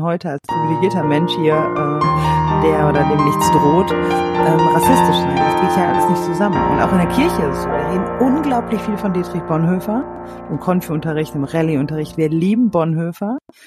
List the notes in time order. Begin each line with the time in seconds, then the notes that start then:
0.49 A#2 A#5
1.02 F3 D4 A#4
1.52 F3 D4 A#4 C6
1.76 D6
2.01 D#2 C6
2.24 A#5
2.48 G3 D#4 G4 A5
2.95 G3 D#4 G4 G5
3.19 C6
3.41 F2 A#5
3.90 F3 D4 A#4
4.11 G5
4.35 F3 D4 A#4 A5
4.59 A#5
4.83 F2 A5
4.93 A#5
4.98 A5
5.37 F3 D#4 A4 G5
5.94 F3 D#4 A4 A5
6.53 A#1 F2 A#5
7.69 F4 A#4
7.74 D5